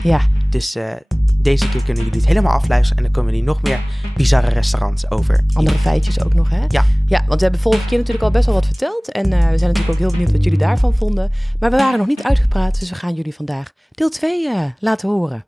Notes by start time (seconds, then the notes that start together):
0.10 G1, kick
0.61 closed hi-hat
1.11 G1, kick, closed hi-hat
1.28 closed hi-hat
1.45 closed hi-hat
1.62 snare, closed hi-hat
1.79 closed hi-hat
1.96 closed hi-hat
2.13 G1, kick, closed hi-hat
2.64 G1, kick, closed hi-hat
3.66 snare, closed hi-hat
4.16 G1, kick
4.68 closed hi-hat
4.95 F1
5.18 G1, kick, closed hi-hat
5.35 closed hi-hat
5.52 closed hi-hat
5.69 G1, snare, closed hi-hat
5.86 closed hi-hat
6.03 closed hi-hat
6.20 G1, kick, closed hi-hat
6.71 G1, kick, closed hi-hat
7.72 snare, closed hi-hat
8.23 G1, kick
8.74 closed hi-hat
9.25 G1, kick, closed hi-hat
9.42 closed hi-hat
9.59 closed hi-hat
9.75 snare, closed hi-hat
9.93 closed hi-hat
10.10 closed hi-hat
10.27 G2, kick, closed hi-hat
10.77 D1, kick, closed hi-hat
11.79 snare, closed hi-hat
12.30 D1, kick
12.81 closed hi-hat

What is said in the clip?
Ja, Dus eh, deze keer kunnen jullie het helemaal afluisteren en dan komen jullie nog meer bizarre restaurants over. andere feitjes ook nog hè? Ja. Ja, want we hebben vorige keer natuurlijk al best wel wat verteld en eh, we zijn natuurlijk ook heel benieuwd wat jullie daarvan vonden. Maar we waren nog niet uitgepraat, dus we gaan jullie vandaag deel 2 laten horen.